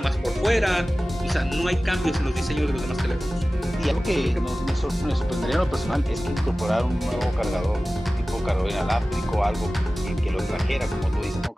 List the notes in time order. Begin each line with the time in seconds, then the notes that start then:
Already playing: F4 C5 F5 A#5
0.03 F3 C4 F4 F#4, kick, closed hi-hat, tambourine
0.13 F1 F3, cross-stick, closed hi-hat, tambourine
0.25 F1 F3 F4 C6, open hi-hat, tambourine
0.35 F1 D#4 F#4, closed hi-hat, tambourine
0.46 F3, kick, cross-stick, clap, closed hi-hat, tambourine
0.56 F1 F3 F4, closed hi-hat, tambourine
0.66 F1 D#4 F#4, cross-stick, open hi-hat, tambourine
0.77 F1 F3, closed hi-hat, tambourine
0.88 F3 F4, kick, closed hi-hat, tambourine
0.99 F1 F4 F#4, cross-stick, closed hi-hat, tambourine
1.09 F1 F3, open hi-hat, tambourine
1.20 F1 F4, cross-stick, closed hi-hat, tambourine
1.30 F#4, kick, clap, closed hi-hat, tambourine
1.40 D#1 F3, closed hi-hat, tambourine
1.52 F1 F4, cross-stick, open hi-hat, tambourine
1.62 F1 F#4, closed hi-hat, tambourine
1.72 F3 A#3, kick, cross-stick, closed hi-hat, tambourine
1.83 F1 C3 F4, closed hi-hat, tambourine
1.94 F1 C3 F#4, open hi-hat, tambourine
2.04 F1 F3 C4, cross-stick, closed hi-hat, tambourine
2.15 C3 F4, kick, clap, closed hi-hat, tambourine
2.25 D#1 C3 F#4, cross-stick, closed hi-hat, tambourine
2.36 D#1 F3 C4, open hi-hat, tambourine
2.46 D#1 C3 F4, closed hi-hat, tambourine
2.57 C3 F#4, kick, cross-stick, closed hi-hat, tambourine
2.68 F1 F3 D#4, closed hi-hat, tambourine
2.78 F1 F4, cross-stick, open hi-hat, tambourine
2.89 F1 F#4, closed hi-hat, tambourine
2.99 F3, kick, clap, closed hi-hat, tambourine
3.10 F1 F4, cross-stick, closed hi-hat, tambourine
3.21 F1 F#4, open hi-hat, tambourine
3.31 F1 F3, cross-stick, closed hi-hat, tambourine
3.41 C4 F4, kick, closed hi-hat, tambourine
3.52 F1 F3 F#4, closed hi-hat, tambourine
3.62 F1 F3, cross-stick, open hi-hat, tambourine
3.66 A5
3.73 F1 D#4 F4, closed hi-hat, tambourine
3.84 F3 F#4, kick, cross-stick, clap, closed hi-hat, tambourine
3.94 F1 F3, closed hi-hat, tambourine
4.05 F1 D#4 F4, open hi-hat, tambourine
4.16 F1 F3 F#4, cross-stick, tambourine
4.26 F3, kick, closed hi-hat, tambourine
4.37 F1 F4, cross-stick, closed hi-hat, tambourine
4.47 F1 F#4, open hi-hat, tambourine
4.58 F1 F3, closed hi-hat, tambourine
4.68 F4, kick, cross-stick, clap, closed hi-hat, tambourine
4.79 D#1 F#4, closed hi-hat, tambourine
4.90 F1 F3, cross-stick, open hi-hat, tambourine
5.00 F1 F4, closed hi-hat, tambourine
5.10 C4 F#4, kick, closed hi-hat, tambourine
5.21 F1 F3, cross-stick, closed hi-hat, tambourine
5.32 F1 F3 F4, open hi-hat, tambourine
5.42 F1 D#4 F#4, cross-stick, closed hi-hat, tambourine
5.53 F3, kick, clap, closed hi-hat, tambourine
5.63 D#1 F3 F4, closed hi-hat, tambourine
5.73 D#1 F4 F#4, cross-stick, open hi-hat, tambourine
5.85 D#1 F3, tambourine
5.95 F3 F4, kick, cross-stick, closed hi-hat, tambourine
6.06 F1 F4 F#4, closed hi-hat, tambourine
6.16 F1 A3, open hi-hat, tambourine
6.26 F1 F3, cross-stick, closed hi-hat, tambourine
6.37 F#4, kick, clap, closed hi-hat, tambourine
6.48 F2 F3, cross-stick, closed hi-hat, tambourine
6.59 F2 F3, open hi-hat, tambourine
6.69 F2 A3, closed hi-hat, tambourine
6.80 C4 D#4 F#4, kick, closed hi-hat, tambourine
6.90 F1 F3, cross-stick, closed hi-hat, tambourine
7.01 F1 F3 F4 C6, open hi-hat, tambourine
7.11 F1 D#4 F#4, closed hi-hat, tambourine
7.22 F3, kick, cross-stick, clap, closed hi-hat, tambourine
7.33 F1 F3 F4, closed hi-hat, tambourine
7.43 F1 D#4 F#4, cross-stick, open hi-hat, tambourine
7.53 F1 F3, closed hi-hat, tambourine
7.64 F3 F4, kick, closed hi-hat, tambourine
7.75 F1 F4 F#4, cross-stick, closed hi-hat, tambourine
7.85 F1 F3, open hi-hat, tambourine
7.96 F1 F4, cross-stick, closed hi-hat, tambourine
8.06 F#4, kick, clap, closed hi-hat, tambourine
8.17 D#1 F3, closed hi-hat, tambourine
8.28 F1 F4, cross-stick, open hi-hat, tambourine
8.38 F1 F#4, closed hi-hat, tambourine
8.49 F3 A#3, kick, cross-stick, closed hi-hat, tambourine
8.59 F1 C3 F4, closed hi-hat, tambourine
8.70 F1 C3 F#4, open hi-hat, tambourine
8.80 F1 F3 C4, cross-stick, closed hi-hat, tambourine
8.91 C3 F4, kick, clap, closed hi-hat, tambourine
9.01 D#1 C3 F#4, cross-stick, closed hi-hat, tambourine
9.12 D#1 F3 C4, open hi-hat, tambourine
9.23 D#1 C3 F4, closed hi-hat, tambourine
9.33 C3 F#4, kick, cross-stick, closed hi-hat, tambourine
9.44 F1 F3 D#4, closed hi-hat, tambourine
9.54 F1 F4, cross-stick, open hi-hat, tambourine
9.65 F1 F#4, closed hi-hat
9.76 F3, kick, clap, closed hi-hat, tambourine
9.86 F1 F4, cross-stick, closed hi-hat, tambourine
9.96 F1 F#4, open hi-hat, tambourine
10.07 F1 F3, cross-stick, closed hi-hat, tambourine
10.18 F4, kick, closed hi-hat, tambourine
10.28 F1 F3 F#4, closed hi-hat, tambourine
10.39 F1 F3 D#6, cross-stick, open hi-hat, tambourine
10.49 F1 F4 A4, closed hi-hat, tambourine
10.60 F3 F#4, kick, cross-stick, clap, closed hi-hat, tambourine
10.71 F1 F3, closed hi-hat, tambourine
10.81 F1 F4 A4, open hi-hat, tambourine
10.91 F1 F3 F#4, cross-stick, closed hi-hat, tambourine
11.02 F3, kick, closed hi-hat, tambourine
11.13 F1 F4 A#4, cross-stick, closed hi-hat, tambourine
11.23 F1 F#4, open hi-hat, tambourine
11.34 F1 F3, closed hi-hat, tambourine
11.44 F4, kick, cross-stick, clap, closed hi-hat, tambourine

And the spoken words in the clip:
más por fuera. O sea, no hay cambios en los diseños de los demás teléfonos. Y algo que, me, sorprendería en lo personal es que incorporar un nuevo cargador, un tipo de cargador inalámbrico, algo que, que, lo trajera, como tú dices, ¿no?